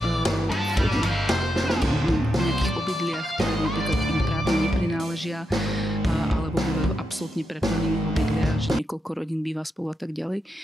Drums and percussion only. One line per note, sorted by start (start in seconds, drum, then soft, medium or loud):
0.25 snare loud
0.25 ride medium
0.51 ride medium
0.77 kick loud
0.77 ride medium
0.91 snare soft
1.03 ride medium
1.29 snare loud
1.29 ride medium
1.56 snare medium
1.70 snare medium
1.82 kick loud
1.82 crash medium
2.08 kick medium
2.08 snare soft
2.34 snare medium
2.34 open hi-hat soft
2.61 kick medium
2.88 open hi-hat soft
3.39 snare medium
3.39 open hi-hat soft
3.92 kick loud
3.92 open hi-hat soft
4.20 kick medium
4.47 snare loud
4.47 open hi-hat soft
4.73 kick medium
5.00 open hi-hat soft
5.52 snare loud
5.52 open hi-hat soft
6.04 kick loud
6.04 open hi-hat medium
6.31 kick medium
6.57 snare loud
6.57 open hi-hat soft
6.84 kick medium
7.10 open hi-hat soft
7.63 snare medium
7.63 open hi-hat soft
8.16 kick loud
8.16 open hi-hat soft
8.43 kick medium
8.43 snare soft
8.69 snare loud
8.69 open hi-hat soft